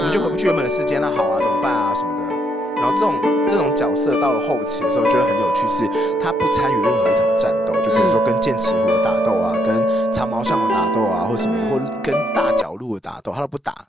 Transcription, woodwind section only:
Already playing: B2 A3 D4
1.37 B3
3.22 A2 G3
6.84 F#2 E3 A3
10.47 C#3 B3

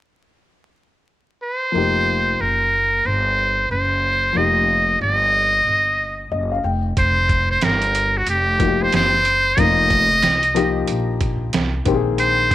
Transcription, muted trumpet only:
1.43 C5
2.41 A#4
3.06 C5
3.71 C5
4.37 D#5
5.02 D#5
6.98 C5
7.51 C5
7.64 A#4
8.17 F#4
8.30 G4
8.83 C5
8.95 C5
9.60 D#5
12.20 C5

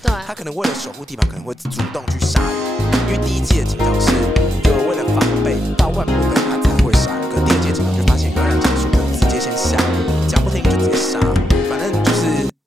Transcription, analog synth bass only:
2.36 F1
2.79 G#1
2.93 A#1
3.22 C2
3.51 G#1
3.79 G#1
4.08 F1
4.36 F#1
4.65 F1
5.08 G#1
5.22 A#1
5.51 G#1
5.79 F1
6.08 C2
6.65 C#2
6.93 C2
7.36 D#2
7.51 F2
7.79 F#2
8.08 D#2
8.36 D#2
8.65 C2
8.93 C#2
9.22 C2
9.65 D#2
9.79 F2
10.08 D#2
10.36 C2
10.65 F#2
11.22 F#1
11.51 F1
11.93 G#1
12.08 A#1
12.36 C2

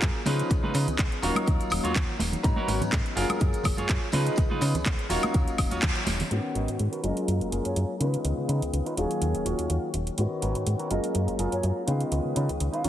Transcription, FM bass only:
0.02 F#2
0.26 C#3
0.51 C#2
0.63 C#3
0.75 C#3
0.88 C#2
0.99 C#2
1.23 D#1
1.48 D#2
1.60 D#1
1.71 D#1
1.84 D#2
1.96 D#2
2.19 D#1
2.44 G#2
2.68 G#1
2.81 G#2
2.93 G#2
3.16 F#1
3.41 F#2
3.54 F#1
3.65 F#1
3.78 F#2
3.89 F#2
4.13 C#3
4.38 C#2
4.51 C#3
4.61 C#3
4.74 C#2
4.86 C#2
5.10 D#1
5.34 D#2
5.47 D#1
5.59 D#1
5.71 D#2
5.83 D#2
6.07 D#1
6.31 G#2
6.55 G#1
6.68 G#2
6.80 G#2
7.04 F#1
7.28 F#2
7.41 F#1
7.52 F#1
7.65 F#2
7.76 F#2
8.00 C#3
8.25 C#2
8.38 C#3
8.49 C#3
8.62 C#2
8.73 C#2
8.98 D#1
9.21 D#2
9.35 D#1
9.46 D#1
9.59 D#2
9.70 D#2
9.94 D#1
10.18 G#2
10.43 G#1
10.56 G#2
10.67 G#2
10.91 F#1
11.15 F#2
11.28 F#1
11.39 F#1
11.52 F#2
11.63 F#2
11.88 C#3
12.12 C#2
12.25 C#3
12.36 C#3
12.50 C#2
12.61 C#2
12.85 D#1

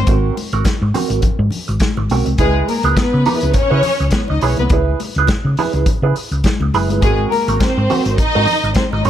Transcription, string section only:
2.39 G#3 G#4
2.68 A#3 A#4
2.96 B3 B4
3.55 C#4 C#5
4.13 B3 B4
4.29 D#4 D#5
4.42 C#4 C#5
4.59 B3 B4
7.02 G#3 G#4
7.30 A#3 A#4
7.61 C4 C5
8.17 D#4 D#5
8.75 C4 C5
8.92 D#4 D#5
9.04 C#4 C#5

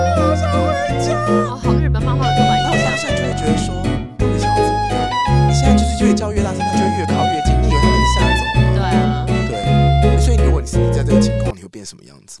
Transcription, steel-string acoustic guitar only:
0.16 F3 C4 D#4 A4
0.52 F3 C4 D#4 A4
0.89 F3 G#3 C#4 F4 A#4
1.26 F3 G#3 C#4 F4 A#4
1.63 C#3 G#3 B3 F4 G#4
2.00 C#3 E3 A3 C#4 F#4
2.36 C#3 E3 A3 C#4 F#4
2.72 C#3 E3 A3 C#4 F#4
3.08 B2 F#3 A3 D4 F#4
3.46 B2 F#3 A3 D4 F#4
3.84 B2 F#3 A3 D4 F#4
4.20 D#3 F#3 B3 D#4 G#4
4.56 D#3 F#3 B3 D#4 G#4
4.90 D#3 F#3 B3 D#4 G#4
5.26 C#3 G#3 B3 F4 G#4
5.64 C#3 G#3 B3 F4 G#4
6.00 C#3 G#3 B3 F4 G#4
6.36 C#3 E3 A3 C#4 F#4
6.73 C#3 E3 A3 C#4 F#4
7.08 C#3 E3 A3 C#4 F#4
7.46 B2 F#3 A3 D#4 F#4
7.82 B2 F#3 A3 D#4 F#4
8.19 B2 F#3 A3 D#4 F#4
8.55 B2 F#3 A3 D4 F#4
8.91 B2 F#3 A3 D4 F#4
9.27 B2 F#3 A3 D4 F#4
9.65 C#3 G#3 B3 F4 G#4
10.02 C#3 G#3 B3 F4 G#4
10.38 C#3 G#3 B3 F4 G#4
10.73 F3 G#3 C#4 F4 A#4
11.10 F3 G#3 C#4 F4 A#4
11.45 F3 G#3 C#4 F4 A#4

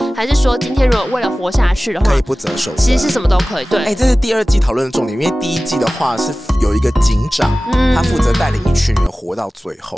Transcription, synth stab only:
0.00 A#3 C#4 F4
0.31 C4 D#4 F#4
0.77 C4 D#4 F#4
1.23 C4 D#4 F#4
1.54 G#3 C#4 F4
2.01 G#3 C#4 F4
2.47 G#3 C#4 F4
2.78 G#3 C4 F4
3.25 G#3 C4 F4
3.71 G#3 C4 F4
4.02 A#3 C#4 F4
4.48 A#3 C#4 F4
4.94 A#3 C#4 F4
5.25 C4 D#4 F#4
5.72 C4 D#4 F#4
6.18 C4 D#4 F#4
6.49 G#3 C#4 F4
6.95 G#3 C#4 F4
7.42 G#3 C#4 F4
7.72 G#3 C4 F4
8.19 G#3 C4 F4
8.65 G#3 C4 F4
8.96 A#3 C#4 F4

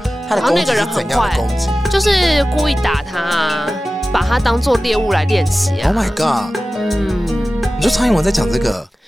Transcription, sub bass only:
1.14 E1
1.32 B1
4.02 F#1
4.21 C#2
4.93 E1
5.11 F#2
5.85 G#1
6.92 G#1
7.11 D#1

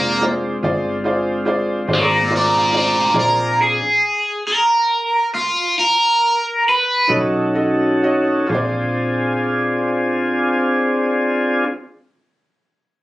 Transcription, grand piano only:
Already playing: F4 G#4 C5 D5
0.21 F4 G#4 C5 D5
0.63 F4 G#4 C5 D5
1.04 F4 G#4 C5 D5
1.45 F4 G#4 C5 D5
1.87 F4 G#4 C5 D5
2.30 F4 G#4 C5 D5
2.72 F4 G#4 C5 D5
3.14 F4 G#4 C5 D5
7.09 F#4 A4 C#5 D#5
7.54 F#4 A4 C#5 D#5
8.02 F#4 A4 C#5 D#5
8.47 F4 G#4
8.52 C5 D5

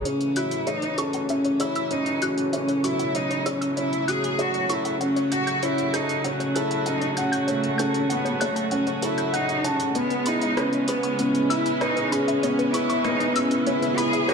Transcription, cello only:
0.05 C#4
0.36 E4
0.67 D#4
0.98 C#4
1.29 C#4
1.61 E4
1.92 D#4
2.24 C#4
2.54 C#4
2.85 E4
3.15 D#4
3.47 C#4
3.78 E4
4.10 G#4
4.40 F#4
4.71 E4
5.01 C#4
5.32 F#4
5.63 E4
5.95 D#4
6.25 C#4
6.56 E4
6.87 D#4
7.16 C#4
7.48 A3
7.80 C#4
8.11 B3
8.41 A3
8.72 C#4
9.04 E4
9.35 D#4
9.66 C#4
9.96 B3
10.27 D#4
10.58 C#4
10.88 B3
11.19 C#4
11.50 E4
11.81 D#4
12.11 C#4
12.43 C#4
12.72 E4
13.04 D#4
13.35 C#4
13.65 E4
13.98 G#4
14.29 F#4

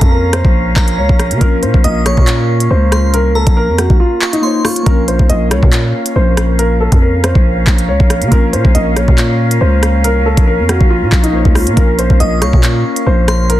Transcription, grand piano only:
0.12 A#4
0.33 C5
0.98 C#5
1.41 A#4
1.62 C5
1.84 D#5
2.06 C#5
2.71 C5
3.14 A#4
3.35 A4
3.57 A#4
3.78 F#4
4.00 F4
4.33 D#4
4.65 F4
4.86 A#4
5.08 C5
5.29 D#5
5.51 C#5
6.16 C5
6.59 A#4
6.81 A4
7.02 A#4
7.24 C5
7.89 C#5
8.32 A#4
8.53 C5
8.75 D#5
8.96 C#5
9.61 C5
10.04 A#4
10.26 A4
10.47 A#4
10.69 F#4
10.90 F4
11.23 D#4
11.55 F4
11.77 A#4
11.99 C5
12.20 D#5
12.42 C#5
13.07 C5
13.50 A#4

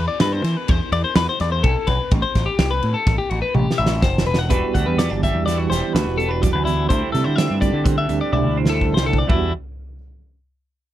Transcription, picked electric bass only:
0.20 G2
0.44 E3
0.69 E2
0.92 E2
1.16 E2
1.41 E2
1.64 B1
1.88 B1
2.12 A1
2.35 A1
2.59 C2
2.84 A2
3.07 A1
3.31 A1
3.55 A1
3.79 A1
4.03 F#1
4.27 E1
4.51 E1
4.75 D2
4.87 E2
5.11 G1
5.35 E2
5.71 E1
5.95 D2
6.07 E1
6.55 D2
6.90 D2
7.14 C3
7.26 D3
7.51 G2
7.74 D3
8.09 D2
8.33 C2
8.44 D2
8.92 C2
9.29 E2

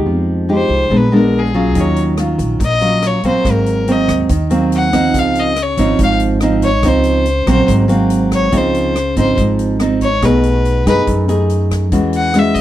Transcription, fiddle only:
0.54 C5
0.97 B4
1.15 A#4
1.39 G#4
1.80 C#5
2.65 D#5
3.07 C#5
3.27 C5
3.51 A#4
3.92 D#5
4.76 F#5
5.19 F5
5.40 D#5
5.62 C#5
6.03 F5
6.64 C#5
6.88 C5
7.51 C5
8.35 C#5
8.57 C5
9.19 C5
10.03 C#5
10.25 B4
10.88 B4
12.17 F#5
12.39 E5
12.54 D#5

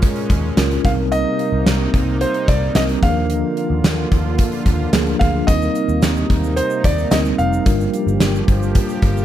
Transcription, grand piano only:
Already playing: F5
0.85 F5
1.12 D#5
2.21 C5
2.48 D5
2.76 D#5
3.03 F5
5.19 F5
5.47 D#5
6.56 C5
6.85 D5
7.11 D#5
7.38 F5

